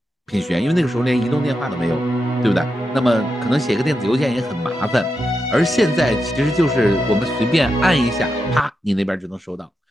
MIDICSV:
0, 0, Header, 1, 6, 480
1, 0, Start_track
1, 0, Key_signature, 5, "major"
1, 0, Tempo, 823045
1, 188, Time_signature, 3, 2, 24, 8
1, 1145, Tempo, 764331
1, 2105, Tempo, 803213
1, 2585, Tempo, 858369
1, 3545, Tempo, 815217
1, 5068, End_track
2, 0, Start_track
2, 0, Title_t, "Violin section"
2, 0, Program_c, 0, 48
2, 189, Note_on_c, 0, 66, 32
2, 1602, Note_off_c, 0, 66, 0
2, 1618, Note_on_c, 0, 68, 42
2, 2580, Note_off_c, 0, 68, 0
2, 2580, Note_on_c, 0, 71, 46
2, 2809, Note_off_c, 0, 71, 0
2, 2827, Note_on_c, 0, 76, 42
2, 3075, Note_on_c, 0, 78, 52
2, 3076, Note_off_c, 0, 76, 0
2, 3304, Note_on_c, 0, 75, 44
2, 3308, Note_off_c, 0, 78, 0
2, 3778, Note_off_c, 0, 75, 0
2, 3780, Note_on_c, 0, 76, 45
2, 4016, Note_off_c, 0, 76, 0
2, 4023, Note_on_c, 0, 76, 52
2, 4263, Note_off_c, 0, 76, 0
2, 4266, Note_on_c, 0, 75, 41
2, 4498, Note_on_c, 0, 73, 48
2, 4510, Note_off_c, 0, 75, 0
2, 4742, Note_off_c, 0, 73, 0
2, 4746, Note_on_c, 0, 75, 45
2, 4977, Note_on_c, 0, 71, 44
2, 4984, Note_off_c, 0, 75, 0
2, 5068, Note_off_c, 0, 71, 0
2, 5068, End_track
3, 0, Start_track
3, 0, Title_t, "Violin section"
3, 0, Program_c, 1, 48
3, 186, Note_on_c, 1, 59, 28
3, 300, Note_off_c, 1, 59, 0
3, 317, Note_on_c, 1, 63, 27
3, 433, Note_off_c, 1, 63, 0
3, 440, Note_on_c, 1, 59, 23
3, 549, Note_on_c, 1, 63, 28
3, 554, Note_off_c, 1, 59, 0
3, 666, Note_on_c, 1, 59, 28
3, 668, Note_off_c, 1, 63, 0
3, 786, Note_on_c, 1, 63, 29
3, 787, Note_off_c, 1, 59, 0
3, 908, Note_off_c, 1, 63, 0
3, 916, Note_on_c, 1, 59, 31
3, 1031, Note_off_c, 1, 59, 0
3, 1035, Note_on_c, 1, 63, 32
3, 1147, Note_on_c, 1, 59, 31
3, 1148, Note_off_c, 1, 63, 0
3, 1269, Note_off_c, 1, 59, 0
3, 1271, Note_on_c, 1, 63, 34
3, 1390, Note_off_c, 1, 63, 0
3, 1399, Note_on_c, 1, 59, 38
3, 1513, Note_off_c, 1, 59, 0
3, 1521, Note_on_c, 1, 63, 36
3, 1633, Note_off_c, 1, 63, 0
3, 1637, Note_on_c, 1, 56, 34
3, 1742, Note_off_c, 1, 56, 0
3, 1759, Note_on_c, 1, 59, 35
3, 1871, Note_off_c, 1, 59, 0
3, 1879, Note_on_c, 1, 64, 36
3, 1991, Note_off_c, 1, 64, 0
3, 1991, Note_on_c, 1, 59, 33
3, 2108, Note_off_c, 1, 59, 0
3, 2112, Note_on_c, 1, 56, 36
3, 2225, Note_off_c, 1, 56, 0
3, 2228, Note_on_c, 1, 59, 33
3, 2342, Note_on_c, 1, 64, 33
3, 2344, Note_off_c, 1, 59, 0
3, 2460, Note_on_c, 1, 59, 34
3, 2462, Note_off_c, 1, 64, 0
3, 2578, Note_on_c, 1, 56, 32
3, 2583, Note_off_c, 1, 59, 0
3, 2700, Note_off_c, 1, 56, 0
3, 2704, Note_on_c, 1, 59, 31
3, 2825, Note_on_c, 1, 64, 29
3, 2829, Note_off_c, 1, 59, 0
3, 2950, Note_on_c, 1, 59, 27
3, 2953, Note_off_c, 1, 64, 0
3, 3075, Note_off_c, 1, 59, 0
3, 3303, Note_on_c, 1, 71, 25
3, 3307, Note_on_c, 1, 63, 22
3, 3768, Note_off_c, 1, 71, 0
3, 3769, Note_off_c, 1, 63, 0
3, 3781, Note_on_c, 1, 63, 27
3, 3783, Note_on_c, 1, 71, 27
3, 4253, Note_off_c, 1, 71, 0
3, 4258, Note_off_c, 1, 63, 0
3, 4260, Note_on_c, 1, 71, 30
3, 4266, Note_on_c, 1, 63, 30
3, 4502, Note_off_c, 1, 71, 0
3, 4505, Note_off_c, 1, 63, 0
3, 4515, Note_on_c, 1, 63, 27
3, 4516, Note_on_c, 1, 68, 26
3, 4746, Note_off_c, 1, 63, 0
3, 4747, Note_off_c, 1, 68, 0
3, 4757, Note_on_c, 1, 68, 25
3, 4758, Note_on_c, 1, 63, 29
3, 5068, Note_off_c, 1, 63, 0
3, 5068, Note_off_c, 1, 68, 0
3, 5068, End_track
4, 0, Start_track
4, 0, Title_t, "Viola section"
4, 0, Program_c, 2, 48
4, 178, Note_on_c, 2, 59, 29
4, 2929, Note_off_c, 2, 59, 0
4, 3306, Note_on_c, 2, 59, 28
4, 3312, Note_on_c, 2, 54, 27
4, 3769, Note_off_c, 2, 59, 0
4, 3773, Note_off_c, 2, 54, 0
4, 3778, Note_on_c, 2, 59, 28
4, 3779, Note_on_c, 2, 54, 28
4, 4252, Note_off_c, 2, 54, 0
4, 4254, Note_off_c, 2, 59, 0
4, 4259, Note_on_c, 2, 54, 27
4, 4261, Note_on_c, 2, 59, 28
4, 4496, Note_off_c, 2, 59, 0
4, 4502, Note_off_c, 2, 54, 0
4, 4503, Note_on_c, 2, 59, 30
4, 4505, Note_on_c, 2, 56, 28
4, 4740, Note_off_c, 2, 59, 0
4, 4741, Note_off_c, 2, 56, 0
4, 4751, Note_on_c, 2, 56, 29
4, 4753, Note_on_c, 2, 59, 32
4, 5068, Note_off_c, 2, 56, 0
4, 5068, Note_off_c, 2, 59, 0
4, 5068, End_track
5, 0, Start_track
5, 0, Title_t, "Cello section"
5, 0, Program_c, 3, 48
5, 186, Note_on_c, 3, 47, 36
5, 2933, Note_off_c, 3, 47, 0
5, 3078, Note_on_c, 3, 47, 40
5, 3476, Note_off_c, 3, 47, 0
5, 3543, Note_on_c, 3, 47, 35
5, 3953, Note_off_c, 3, 47, 0
5, 4023, Note_on_c, 3, 47, 38
5, 4438, Note_off_c, 3, 47, 0
5, 4512, Note_on_c, 3, 47, 43
5, 4914, Note_off_c, 3, 47, 0
5, 4983, Note_on_c, 3, 47, 32
5, 5068, Note_off_c, 3, 47, 0
5, 5068, End_track
6, 0, Start_track
6, 0, Title_t, "Double bass section"
6, 0, Program_c, 4, 48
6, 3075, Note_on_c, 4, 35, 40
6, 3475, Note_off_c, 4, 35, 0
6, 3541, Note_on_c, 4, 35, 39
6, 3952, Note_off_c, 4, 35, 0
6, 4020, Note_on_c, 4, 35, 32
6, 4437, Note_off_c, 4, 35, 0
6, 4506, Note_on_c, 4, 35, 40
6, 4912, Note_off_c, 4, 35, 0
6, 4984, Note_on_c, 4, 35, 38
6, 5068, Note_off_c, 4, 35, 0
6, 5068, End_track
0, 0, End_of_file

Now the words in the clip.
品璇，因为那个时候连移动电话都没有呢，对不对？那么可能写个电子邮件也很麻烦，而现在其实就是我们随便按一下，啪，你那边就能收到，